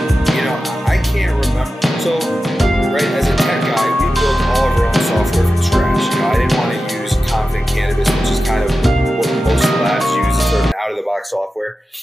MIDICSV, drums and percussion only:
0, 0, Header, 1, 2, 480
1, 0, Start_track
1, 0, Key_signature, -4, "minor"
1, 0, Tempo, 779221
1, 1602, Time_signature, 4, 2, 24, 8
1, 6603, End_track
2, 0, Start_track
2, 0, Title_t, "Drums"
2, 53, Note_on_c, 9, 82, 46
2, 59, Note_on_c, 9, 36, 100
2, 114, Note_off_c, 9, 82, 0
2, 121, Note_off_c, 9, 36, 0
2, 156, Note_on_c, 9, 82, 58
2, 163, Note_on_c, 9, 42, 88
2, 174, Note_on_c, 9, 38, 117
2, 218, Note_off_c, 9, 82, 0
2, 224, Note_off_c, 9, 42, 0
2, 235, Note_off_c, 9, 38, 0
2, 294, Note_on_c, 9, 82, 22
2, 355, Note_off_c, 9, 82, 0
2, 400, Note_on_c, 9, 42, 68
2, 402, Note_on_c, 9, 82, 101
2, 462, Note_off_c, 9, 42, 0
2, 464, Note_off_c, 9, 82, 0
2, 535, Note_on_c, 9, 82, 45
2, 538, Note_on_c, 9, 36, 95
2, 596, Note_off_c, 9, 82, 0
2, 599, Note_off_c, 9, 36, 0
2, 642, Note_on_c, 9, 42, 85
2, 644, Note_on_c, 9, 82, 61
2, 703, Note_off_c, 9, 42, 0
2, 705, Note_off_c, 9, 82, 0
2, 786, Note_on_c, 9, 82, 26
2, 848, Note_off_c, 9, 82, 0
2, 881, Note_on_c, 9, 42, 69
2, 885, Note_on_c, 9, 82, 98
2, 942, Note_off_c, 9, 42, 0
2, 946, Note_off_c, 9, 82, 0
2, 1019, Note_on_c, 9, 82, 46
2, 1081, Note_off_c, 9, 82, 0
2, 1121, Note_on_c, 9, 42, 95
2, 1129, Note_on_c, 9, 82, 55
2, 1132, Note_on_c, 9, 38, 122
2, 1182, Note_off_c, 9, 42, 0
2, 1191, Note_off_c, 9, 82, 0
2, 1193, Note_off_c, 9, 38, 0
2, 1267, Note_on_c, 9, 82, 31
2, 1328, Note_off_c, 9, 82, 0
2, 1359, Note_on_c, 9, 82, 99
2, 1362, Note_on_c, 9, 42, 70
2, 1421, Note_off_c, 9, 82, 0
2, 1423, Note_off_c, 9, 42, 0
2, 1496, Note_on_c, 9, 82, 45
2, 1508, Note_on_c, 9, 38, 44
2, 1557, Note_off_c, 9, 82, 0
2, 1570, Note_off_c, 9, 38, 0
2, 1599, Note_on_c, 9, 82, 54
2, 1600, Note_on_c, 9, 42, 90
2, 1601, Note_on_c, 9, 36, 115
2, 1661, Note_off_c, 9, 42, 0
2, 1661, Note_off_c, 9, 82, 0
2, 1663, Note_off_c, 9, 36, 0
2, 1742, Note_on_c, 9, 82, 28
2, 1803, Note_off_c, 9, 82, 0
2, 1843, Note_on_c, 9, 42, 69
2, 1845, Note_on_c, 9, 82, 97
2, 1854, Note_on_c, 9, 38, 38
2, 1904, Note_off_c, 9, 42, 0
2, 1907, Note_off_c, 9, 82, 0
2, 1916, Note_off_c, 9, 38, 0
2, 1979, Note_on_c, 9, 82, 38
2, 1993, Note_on_c, 9, 38, 40
2, 2040, Note_off_c, 9, 82, 0
2, 2054, Note_off_c, 9, 38, 0
2, 2081, Note_on_c, 9, 42, 92
2, 2092, Note_on_c, 9, 38, 111
2, 2093, Note_on_c, 9, 82, 54
2, 2142, Note_off_c, 9, 42, 0
2, 2153, Note_off_c, 9, 38, 0
2, 2155, Note_off_c, 9, 82, 0
2, 2221, Note_on_c, 9, 82, 23
2, 2233, Note_on_c, 9, 38, 47
2, 2283, Note_off_c, 9, 82, 0
2, 2294, Note_off_c, 9, 38, 0
2, 2323, Note_on_c, 9, 42, 74
2, 2327, Note_on_c, 9, 82, 94
2, 2384, Note_off_c, 9, 42, 0
2, 2388, Note_off_c, 9, 82, 0
2, 2460, Note_on_c, 9, 82, 42
2, 2522, Note_off_c, 9, 82, 0
2, 2559, Note_on_c, 9, 82, 53
2, 2561, Note_on_c, 9, 46, 87
2, 2620, Note_off_c, 9, 82, 0
2, 2622, Note_off_c, 9, 46, 0
2, 2702, Note_on_c, 9, 82, 23
2, 2711, Note_on_c, 9, 38, 43
2, 2764, Note_off_c, 9, 82, 0
2, 2772, Note_off_c, 9, 38, 0
2, 2802, Note_on_c, 9, 82, 91
2, 2805, Note_on_c, 9, 42, 73
2, 2863, Note_off_c, 9, 82, 0
2, 2867, Note_off_c, 9, 42, 0
2, 2936, Note_on_c, 9, 82, 43
2, 2940, Note_on_c, 9, 36, 92
2, 2998, Note_off_c, 9, 82, 0
2, 3002, Note_off_c, 9, 36, 0
2, 3038, Note_on_c, 9, 82, 56
2, 3043, Note_on_c, 9, 42, 96
2, 3054, Note_on_c, 9, 38, 123
2, 3099, Note_off_c, 9, 82, 0
2, 3105, Note_off_c, 9, 42, 0
2, 3116, Note_off_c, 9, 38, 0
2, 3181, Note_on_c, 9, 36, 98
2, 3183, Note_on_c, 9, 82, 27
2, 3242, Note_off_c, 9, 36, 0
2, 3244, Note_off_c, 9, 82, 0
2, 3284, Note_on_c, 9, 36, 101
2, 3284, Note_on_c, 9, 42, 67
2, 3286, Note_on_c, 9, 82, 96
2, 3345, Note_off_c, 9, 36, 0
2, 3346, Note_off_c, 9, 42, 0
2, 3348, Note_off_c, 9, 82, 0
2, 3430, Note_on_c, 9, 82, 46
2, 3491, Note_off_c, 9, 82, 0
2, 3523, Note_on_c, 9, 82, 50
2, 3524, Note_on_c, 9, 42, 94
2, 3525, Note_on_c, 9, 36, 114
2, 3584, Note_off_c, 9, 82, 0
2, 3586, Note_off_c, 9, 36, 0
2, 3586, Note_off_c, 9, 42, 0
2, 3660, Note_on_c, 9, 82, 27
2, 3672, Note_on_c, 9, 38, 40
2, 3722, Note_off_c, 9, 82, 0
2, 3734, Note_off_c, 9, 38, 0
2, 3765, Note_on_c, 9, 82, 91
2, 3766, Note_on_c, 9, 42, 69
2, 3777, Note_on_c, 9, 38, 45
2, 3827, Note_off_c, 9, 82, 0
2, 3828, Note_off_c, 9, 42, 0
2, 3839, Note_off_c, 9, 38, 0
2, 3902, Note_on_c, 9, 36, 100
2, 3905, Note_on_c, 9, 82, 39
2, 3963, Note_off_c, 9, 36, 0
2, 3967, Note_off_c, 9, 82, 0
2, 4002, Note_on_c, 9, 42, 88
2, 4004, Note_on_c, 9, 82, 56
2, 4013, Note_on_c, 9, 38, 116
2, 4064, Note_off_c, 9, 42, 0
2, 4065, Note_off_c, 9, 82, 0
2, 4075, Note_off_c, 9, 38, 0
2, 4140, Note_on_c, 9, 82, 23
2, 4202, Note_off_c, 9, 82, 0
2, 4244, Note_on_c, 9, 42, 65
2, 4246, Note_on_c, 9, 82, 90
2, 4306, Note_off_c, 9, 42, 0
2, 4308, Note_off_c, 9, 82, 0
2, 4382, Note_on_c, 9, 36, 103
2, 4386, Note_on_c, 9, 82, 35
2, 4444, Note_off_c, 9, 36, 0
2, 4448, Note_off_c, 9, 82, 0
2, 4485, Note_on_c, 9, 42, 91
2, 4488, Note_on_c, 9, 82, 57
2, 4547, Note_off_c, 9, 42, 0
2, 4549, Note_off_c, 9, 82, 0
2, 4623, Note_on_c, 9, 82, 25
2, 4685, Note_off_c, 9, 82, 0
2, 4728, Note_on_c, 9, 82, 89
2, 4729, Note_on_c, 9, 42, 71
2, 4790, Note_off_c, 9, 82, 0
2, 4791, Note_off_c, 9, 42, 0
2, 4866, Note_on_c, 9, 82, 40
2, 4928, Note_off_c, 9, 82, 0
2, 4964, Note_on_c, 9, 42, 92
2, 4966, Note_on_c, 9, 82, 51
2, 4975, Note_on_c, 9, 38, 127
2, 5026, Note_off_c, 9, 42, 0
2, 5028, Note_off_c, 9, 82, 0
2, 5037, Note_off_c, 9, 38, 0
2, 5097, Note_on_c, 9, 82, 24
2, 5159, Note_off_c, 9, 82, 0
2, 5206, Note_on_c, 9, 42, 69
2, 5209, Note_on_c, 9, 82, 92
2, 5267, Note_off_c, 9, 42, 0
2, 5271, Note_off_c, 9, 82, 0
2, 5344, Note_on_c, 9, 82, 39
2, 5357, Note_on_c, 9, 38, 45
2, 5406, Note_off_c, 9, 82, 0
2, 5418, Note_off_c, 9, 38, 0
2, 5441, Note_on_c, 9, 82, 51
2, 5446, Note_on_c, 9, 36, 117
2, 5447, Note_on_c, 9, 42, 91
2, 5502, Note_off_c, 9, 82, 0
2, 5508, Note_off_c, 9, 36, 0
2, 5509, Note_off_c, 9, 42, 0
2, 5579, Note_on_c, 9, 82, 26
2, 5640, Note_off_c, 9, 82, 0
2, 5682, Note_on_c, 9, 82, 98
2, 5688, Note_on_c, 9, 42, 65
2, 5699, Note_on_c, 9, 38, 39
2, 5743, Note_off_c, 9, 82, 0
2, 5749, Note_off_c, 9, 42, 0
2, 5761, Note_off_c, 9, 38, 0
2, 5818, Note_on_c, 9, 82, 38
2, 5835, Note_on_c, 9, 38, 38
2, 5880, Note_off_c, 9, 82, 0
2, 5897, Note_off_c, 9, 38, 0
2, 5923, Note_on_c, 9, 82, 57
2, 5925, Note_on_c, 9, 42, 86
2, 5936, Note_on_c, 9, 38, 121
2, 5985, Note_off_c, 9, 82, 0
2, 5987, Note_off_c, 9, 42, 0
2, 5998, Note_off_c, 9, 38, 0
2, 6067, Note_on_c, 9, 82, 25
2, 6075, Note_on_c, 9, 38, 47
2, 6129, Note_off_c, 9, 82, 0
2, 6137, Note_off_c, 9, 38, 0
2, 6164, Note_on_c, 9, 82, 83
2, 6168, Note_on_c, 9, 42, 69
2, 6225, Note_off_c, 9, 82, 0
2, 6229, Note_off_c, 9, 42, 0
2, 6300, Note_on_c, 9, 82, 39
2, 6361, Note_off_c, 9, 82, 0
2, 6407, Note_on_c, 9, 46, 82
2, 6408, Note_on_c, 9, 82, 55
2, 6468, Note_off_c, 9, 46, 0
2, 6470, Note_off_c, 9, 82, 0
2, 6543, Note_on_c, 9, 82, 24
2, 6555, Note_on_c, 9, 38, 46
2, 6603, Note_off_c, 9, 38, 0
2, 6603, Note_off_c, 9, 82, 0
2, 6603, End_track
0, 0, End_of_file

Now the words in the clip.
you know, I, I can't remember. So right? As a tech guy, we built all of our own software from scratch. You know, I didn't want to use Confident Cannabis, which is kind of what most labs use. It's sort of an out of the box software.